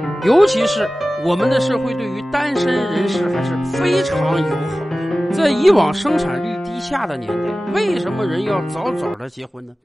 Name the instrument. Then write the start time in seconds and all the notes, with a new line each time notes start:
grand piano
Already playing: A#4
0.03 D3
0.22 B4
0.42 C5
0.60 D5
0.80 D#5
1.01 D5
1.39 C3 C5
2.55 F3 G#4
2.76 G#3
2.95 G3
3.14 F3
3.33 C3
3.73 C#3 A#4
3.93 C#5
4.12 D#3 C5
4.32 A#4
4.51 G#4
4.71 G4
4.91 E3
5.11 F3
5.30 G3
5.49 G#3
5.69 G3
6.08 F3 F4
6.15 G4
6.22 F4
7.28 F3 G#4
7.47 G#3
7.67 G3
7.87 F3
8.07 C3
8.46 D#3 G4
8.86 F3
9.05 G#4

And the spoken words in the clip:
尤其是我们的社会对于单身人士还是非常友好的。在以往生产率低下的年代，为什么人要早早的结婚呢？